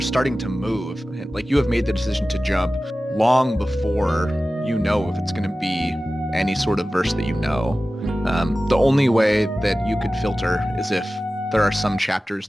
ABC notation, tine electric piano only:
X:1
M:4/4
L:1/8
Q:1/4=60
K:Abdor
V:1 name="Tine electric piano"
[=B,,=B,D^D^A]6- [B,,B,_D^DA] z | [E,B,EGd]6 [=A,,=A,C=C=G_c]2 | [A,,A,CGB]8 |]